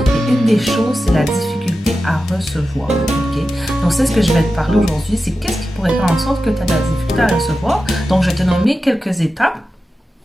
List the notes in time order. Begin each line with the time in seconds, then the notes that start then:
0.06 A#2 C#4 C#5, kick, crash
0.26 snare
0.46 snare
0.66 G#2 C#4 C#5, kick, snare, hi-hat pedal, ride
1.08 F3 A#3 C4 C#4 G#4, kick, ride
1.26 G2 A#3 A#4, kick, ride
1.68 ride
1.86 F2, kick, snare, hi-hat pedal, ride
2.28 ride
2.47 C#2, kick, ride
2.88 F3 A#3 C4 C#4 G#4 C5, snare
3.07 C2 C#4 C#5, kick, snare, hi-hat pedal, ride
3.49 ride
3.67 A#1 C#4 C#5, kick, ride
4.09 snare
4.27 G#1 A#3 A#4, kick, snare, hi-hat pedal, ride
4.68 F3 G#3 C4 D#4 G4
4.87 F1, kick, ride
5.47 G1, kick, snare, hi-hat pedal, ride
5.89 B3 B4
6.08 G#1 C4 C5, kick, ride
6.67 A#1 C4 C5, kick, snare, hi-hat pedal, ride
7.09 F3 G#3 C4 D#4 G4, kick, ride
7.28 C2 A#3 A#4, kick, ride
7.48 snare
7.68 snare
7.88 C#2, kick, snare, hi-hat pedal, ride
8.30 ride
8.48 D#2 C5, kick